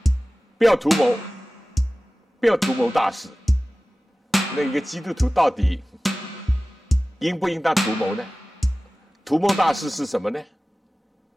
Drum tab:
HH |x-x-x-x-|x-x-x-x-|x-x-x-x-|
SD |--o---o-|--o---o-|--o---o-|
BD |o---o---|o---oo-o|o---o---|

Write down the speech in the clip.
：“不要图谋。”不要图谋大事。那一个基督徒到底应不应当图谋呢？图谋大事是什么呢？